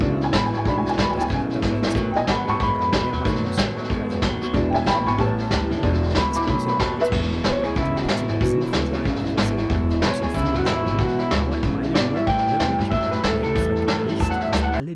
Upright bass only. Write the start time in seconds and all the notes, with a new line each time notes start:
0.01 C#2
0.33 A1
0.53 G#1
0.65 B1
0.98 D2
1.30 B1
1.62 G#1
1.95 B1
2.27 F#2
2.48 A2
2.60 G#2
2.92 E2
3.12 D#2
3.25 F#2
3.58 A2
3.90 F#2
4.22 D#2
4.55 E1
4.86 B1
5.06 G#1
5.18 A1
5.51 D2
5.71 F#1
5.83 E1
6.15 D2
6.47 B1
6.80 D#2
7.12 E1
7.44 B1
7.63 D2
7.76 C#2
8.08 A1
8.28 G#1
8.41 B1
8.73 D2
9.05 B1
9.38 G#1
9.70 E1
10.02 B1
10.22 D2
10.34 C#2
10.67 A1
10.86 G#1
10.99 B1
11.31 D2
11.63 B1
11.95 G#1
12.27 A1
12.59 E2
12.79 G2
12.92 F#2
13.23 D2
13.43 C#2
13.55 E2
13.88 G2
14.20 E2
14.53 D2